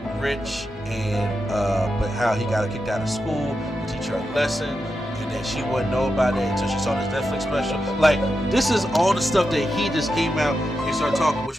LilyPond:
<<
  \new Staff \with { instrumentName = "Violin section" } { \time 4/4 \key a \minor \tempo 4 = 84 gis'4. a'16 f'16 gis'16 a'16 b'4. | a'2 f'4.~ f'16 a'16 | g'8. a'16 c''16 b'16 a'8 g'8 b'4. | c''4. d''8 c''4 e''8. c''16 | }
  \new Staff \with { instrumentName = "Grand piano" } { \time 4/4 \key a \minor e''4. f''16 d''16 e''16 f''16 gis''4. | e''2 d''4.~ d''16 f''16 | e''8. f''16 a''16 g''16 f''8 e''8 g''4. | a''4. b''8 a''4 c'''8. a''16 | }
  \new Staff \with { instrumentName = "Grand piano" } { \time 4/4 \key a \minor gis,8 gis8 e'8 b8 gis,8 gis8 e'8 b8 | a,8 e8 e'8 c'8 a,8 c8 e''8 c'8 | g,8 g8 e'8 b8 g,8 g8 e'8 b8 | a,8 c8 e'8 c'8 a,8 e8 e'8 c'8 | }
  \new Staff \with { instrumentName = "Violin section" } { \time 4/4 \key a \minor e'8 e'4 e'4 e'4 e'8 | r8 e'4 e'4 e'4 e'8 | e'8 e'4 e'4 e'4 e'8 | e'8 f'8 e'4 e'4 e'4 | }
  \new Staff \with { instrumentName = "Viola section" } { \time 4/4 \key a \minor << { b8 b4 b4 b4 b8 | r8 c'4 c'4 c'4 c'8 | b8 b4 b4 b4 b8 | c'4 d'4 c'8 a8 a4 | } \\ { b8 b4 b4 b4 b8 | r8 b4 b4 b4 b8 | b8 b4 b4 b4 b8 | c'2 c'2 | } >> }
  \new Staff \with { instrumentName = "Cello section" } { \clef bass \time 4/4 \key a \minor gis,4 gis,4 gis,4 gis,4 | a,4 a,4 a,4 a,4 | g,4 g,4 g,4 g,4 | a,1 | }
  \new Staff \with { instrumentName = "Double bass section" } { \clef bass \time 4/4 \key a \minor gis,,4 gis,,4 gis,,4 gis,,4 | a,,4 a,,4 a,,4 a,,4 | g,,4 g,,4 g,,4 g,,4 | a,,1 | }
>>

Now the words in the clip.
rich and uh but how he got her kicked out of school to teach her a lesson and that she wouldn't know about it until she saw this Netflix special. Like this is all the stuff that he just came out and started talking, which